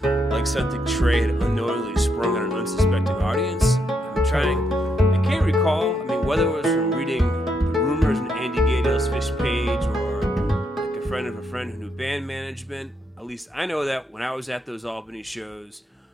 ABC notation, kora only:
X:1
M:4/4
L:1/8
Q:1/4=109
K:F#m
V:1 name="Kora"
C, E B, E G B, E G | F,, C A, C A A, C A | F,, C A, C A A, C A | E, E B, E A B, E A |
C, C B, C G B, C G | z8 |]